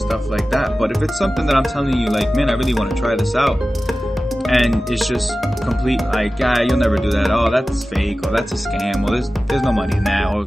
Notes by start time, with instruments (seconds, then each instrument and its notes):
Already playing: sub bass G#1, soft synth lead C5
0.10 kick, cross-stick, closed hi-hat
0.24 felt piano G#4
0.39 kick, closed hi-hat
0.52 felt piano G#3, soft synth lead D#5, cross-stick, closed hi-hat
0.66 sub bass G#1, felt piano G#3, kick
0.81 felt piano C4
0.94 sub bass G#2, felt piano G#3, kick, closed hi-hat
1.09 soft synth lead F5, cross-stick, closed hi-hat
1.22 sub bass G#1, felt piano C4
1.37 sub bass G#1, felt piano C4, kick
1.51 felt piano G#3, cross-stick, closed hi-hat
1.65 soft synth lead F5, kick, cross-stick, closed hi-hat
1.79 felt piano G#4
1.93 kick
2.07 felt piano G#3, cross-stick, closed hi-hat
2.10 closed hi-hat
2.14 closed hi-hat
2.17 sub bass G#1, felt piano G#3, soft synth lead D#5, kick, closed hi-hat
2.21 closed hi-hat
2.35 felt piano C4, closed hi-hat
2.49 felt piano G#3, cross-stick
2.63 kick, closed hi-hat
2.65 closed hi-hat
2.67 closed hi-hat
2.70 closed hi-hat
2.72 closed hi-hat
2.75 felt piano C4, soft synth lead A#4, cross-stick, closed hi-hat
2.77 closed hi-hat
2.91 sub bass G#1, felt piano C4, kick
3.05 felt piano G#3, cross-stick
3.19 sub bass G#2, kick, closed hi-hat
3.33 felt piano G#4
3.47 sub bass G#1, kick, cross-stick
3.61 sub bass G#1, felt piano G#3, soft synth lead C5
3.75 felt piano G#3, closed hi-hat
3.79 closed hi-hat
3.82 closed hi-hat
3.86 felt piano C4, kick, cross-stick, closed hi-hat
3.89 closed hi-hat
3.96 closed hi-hat
4.00 felt piano G#3, closed hi-hat
4.17 kick
4.31 felt piano C4, closed hi-hat
4.45 sub bass G#1, felt piano C4, soft synth lead D#5, kick, cross-stick, closed hi-hat
4.54 closed hi-hat
4.59 felt piano G#3, closed hi-hat
4.64 closed hi-hat
4.73 kick
4.87 felt piano G#4, closed hi-hat
5.01 cross-stick, closed hi-hat
5.15 sub bass G#1, felt piano G#3, kick
5.29 felt piano G#3, soft synth lead F5
5.43 sub bass G#2, felt piano C4, kick, cross-stick, closed hi-hat
5.52 kick
5.57 felt piano G#3, closed hi-hat
5.62 kick
5.71 sub bass G#1, kick
5.85 sub bass G#1, felt piano C4
5.99 felt piano C4, kick, cross-stick, closed hi-hat
6.13 felt piano G#3, cross-stick, closed hi-hat
6.41 felt piano G#4, soft synth lead D#5, kick, cross-stick
6.55 closed hi-hat
6.69 sub bass C#2, felt piano C#4, soft synth lead C#5, kick, closed hi-hat
6.83 felt piano C#4, closed hi-hat
6.97 felt piano F4, kick, cross-stick
7.11 felt piano C#4, closed hi-hat
7.25 kick, cross-stick, closed hi-hat
7.39 sub bass C#2, felt piano F4
7.46 cross-stick
7.53 felt piano G4
7.67 sub bass G#1, felt piano C#4, kick, closed hi-hat
7.81 closed hi-hat
7.95 sub bass C#2, felt piano C#5, kick, cross-stick
8.10 felt piano C#4
8.23 felt piano C#5, kick, closed hi-hat
8.38 felt piano G#3, cross-stick, closed hi-hat
8.52 felt piano G#3, kick
8.65 sub bass G#1, felt piano G#3, soft synth lead F5
8.80 closed hi-hat
8.94 sub bass G#1, felt piano C4, closed hi-hat
9.08 felt piano C4, kick, cross-stick, closed hi-hat
9.22 felt piano G#3
9.36 kick
9.50 felt piano G#4, soft synth lead G5, cross-stick, closed hi-hat
9.64 sub bass G#1, kick
9.78 felt piano G#3
9.92 sub bass G#2, felt piano G#3, kick, closed hi-hat
10.06 felt piano C4, soft synth lead G#5, cross-stick, closed hi-hat
10.20 sub bass G#1, felt piano G#3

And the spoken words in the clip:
stuff like that. But if it's something that I'm telling you, like, man, I really want to try this out, and it's just complete like, yeah, you'll never do that. Oh, that's fake, or that's a scam, or there's there's no money in that, or